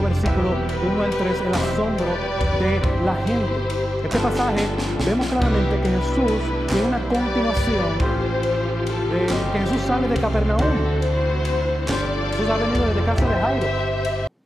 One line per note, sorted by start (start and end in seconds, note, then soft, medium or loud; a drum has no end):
0.00 0.22 F1 loud
0.00 0.22 F3 medium
0.00 0.22 A3 medium
0.00 0.22 C4 medium
0.00 0.23 C4 medium
0.00 0.28 C4 medium
0.00 0.22 D4 medium
0.00 0.23 D4 medium
0.00 0.27 F4 medium
0.00 0.22 G4 medium
0.00 0.25 G4 medium
0.00 0.27 A4 medium
0.00 0.28 F5 medium
0.23 1.51 E1 loud
0.23 1.10 C3 medium
0.23 2.80 C3 medium
0.23 1.51 E3 medium
0.23 2.80 E3 medium
0.23 2.80 G3 medium
0.23 1.10 E4 medium
0.23 1.11 G4 medium
0.23 2.80 G4 medium
0.23 1.11 B4 medium
0.23 1.12 E5 loud
0.23 kick loud
0.23 ride medium
0.28 1.52 B3 medium
0.28 1.52 C4 medium
0.28 0.67 G4 medium
0.69 1.95 G4 medium
0.69 1.55 B4 loud
0.69 ride medium
1.12 ride medium
1.53 2.37 E1 medium
1.53 2.39 C4 medium
1.53 2.40 E4 medium
1.53 2.40 G4 medium
1.53 1.98 C5 medium
1.53 1.62 D#5 medium
1.53 2.41 B5 medium
1.53 snare loud
1.53 clap loud
1.53 ride medium
1.63 2.44 E5 medium
1.98 2.81 G4 medium
1.98 2.81 B4 medium
1.98 2.85 D5 loud
1.98 ride soft
2.41 2.80 F1 medium
2.41 kick medium
2.41 ride medium
2.81 4.09 G1 loud
2.81 4.09 G2 medium
2.81 3.68 C4 medium
2.81 4.13 C4 medium
2.81 3.69 E4 medium
2.81 4.13 E4 medium
2.81 4.12 G4 medium
2.81 3.70 G4 medium
2.81 kick loud
2.81 ride medium
2.86 4.10 E4 medium
2.86 4.10 G4 medium
2.86 4.14 C5 loud
3.27 ride medium
3.70 ride medium
4.09 4.95 G1 loud
4.09 5.37 G2 medium
4.09 4.97 G3 medium
4.09 4.97 B3 medium
4.09 4.98 F4 medium
4.09 4.99 A4 medium
4.09 4.98 E5 medium
4.09 5.42 E5 medium
4.09 clap loud
4.13 5.43 F3 medium
4.13 5.42 A3 medium
4.13 4.20 A#3 soft
4.13 5.39 D4 medium
4.13 5.39 F4 medium
4.13 5.42 G4 medium
4.13 5.11 A4 medium
4.13 snare medium
4.20 5.46 B3 medium
4.36 snare medium
4.57 snare medium
4.78 snare medium
4.99 5.39 B1 medium
4.99 snare loud
5.21 snare loud
5.39 6.67 C2 loud
5.39 6.67 C3 medium
5.39 5.49 D#3 soft
5.39 6.26 G3 medium
5.39 7.97 G3 medium
5.39 6.27 B3 medium
5.39 6.27 D4 medium
5.39 7.97 D4 medium
5.39 6.28 E4 medium
5.39 7.97 E4 medium
5.39 7.97 G4 medium
5.39 6.28 B4 medium
5.39 kick loud
5.39 crash medium
5.44 6.68 B3 medium
5.44 5.86 E4 medium
5.44 5.83 G4 medium
5.49 8.00 E3 medium
5.85 7.11 D4 medium
5.85 7.11 E4 medium
5.85 6.72 B4 loud
5.85 ride medium
6.28 ride medium
6.69 7.53 B1 loud
6.69 7.56 G3 medium
6.69 7.56 C4 medium
6.69 7.56 D4 medium
6.69 7.57 E4 medium
6.69 7.57 B5 medium
6.69 snare loud
6.69 clap loud
6.69 ride medium
6.73 7.15 C5 medium
7.14 7.97 G4 medium
7.14 7.97 B4 medium
7.14 8.01 D5 loud
7.14 ride medium
7.57 7.97 G1 medium
7.57 kick medium
7.57 ride medium
7.99 9.26 A1 loud
7.99 9.26 A2 medium
7.99 10.55 F3 medium
7.99 8.85 A3 medium
7.99 10.55 A3 medium
7.99 8.06 C4 medium
7.99 8.86 F4 medium
7.99 10.56 F4 medium
7.99 9.26 F4 medium
7.99 10.55 G4 medium
7.99 8.86 G4 medium
7.99 9.26 G4 medium
7.99 10.55 C5 medium
7.99 8.83 C5 loud
7.99 8.87 C5 medium
7.99 kick loud
7.99 ride medium
8.06 8.89 C#4 medium
8.43 ride soft
8.87 9.30 A4 loud
8.87 ride medium
9.28 10.12 G1 medium
9.28 10.15 C#3 medium
9.28 10.14 A3 medium
9.28 10.56 C4 medium
9.28 10.56 C#4 medium
9.28 10.15 F4 medium
9.28 10.16 G4 medium
9.28 10.28 G4 loud
9.28 10.16 D#5 medium
9.28 snare loud
9.28 clap loud
9.28 ride medium
9.73 ride medium
10.16 10.55 C2 loud
10.16 kick medium
10.16 ride medium
10.57 11.85 D2 loud
10.57 11.85 D3 medium
10.57 11.89 E3 medium
10.57 11.44 A3 medium
10.57 11.88 A3 medium
10.57 11.88 C4 medium
10.57 11.86 C4 medium
10.57 11.44 D4 medium
10.57 11.88 D4 medium
10.57 11.45 E4 medium
10.57 10.66 F4 medium
10.57 11.45 F#4 medium
10.57 11.03 F#4 medium
10.57 11.00 A4 loud
10.57 11.46 C5 medium
10.57 kick loud
10.57 ride medium
10.66 11.92 F#4 medium
11.02 11.86 E4 medium
11.02 11.86 F#4 medium
11.02 11.90 C5 loud
11.02 ride medium
11.45 ride medium
11.87 12.71 G1 loud
11.87 13.15 G2 medium
11.87 13.19 F3 medium
11.87 12.74 A3 medium
11.87 13.19 A3 medium
11.87 13.17 C4 medium
11.87 12.74 D4 medium
11.87 13.18 D4 medium
11.87 12.75 F4 medium
11.87 13.15 F4 medium
11.87 13.17 G4 medium
11.87 12.75 G4 medium
11.87 13.15 A4 medium
11.87 12.76 C5 medium
11.87 13.19 D5 loud
11.87 snare loud
11.87 clap loud
11.87 ride medium
12.32 ride medium
12.75 13.15 F1 loud
12.75 kick medium
12.75 ride medium
13.16 14.27 G1 loud
13.16 14.27 G2 medium
13.16 14.27 C4 medium
13.16 13.25 D#4 soft
13.16 14.03 E4 medium
13.16 14.04 G4 medium
13.16 14.27 G4 medium
13.16 13.25 B4 medium
13.16 kick loud
13.16 ride medium
13.20 14.27 C5 medium
13.20 14.27 E5 loud
13.25 14.27 E4 medium
13.25 14.08 C5 medium
13.61 ride soft
14.05 ride medium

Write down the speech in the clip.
versículo 1 al 3, el asombro de la gente. Este pasaje vemos claramente que Jesús, y es una continuación de que Jesús sale de Capernaum. Jesús ha venido desde casa de Jairo.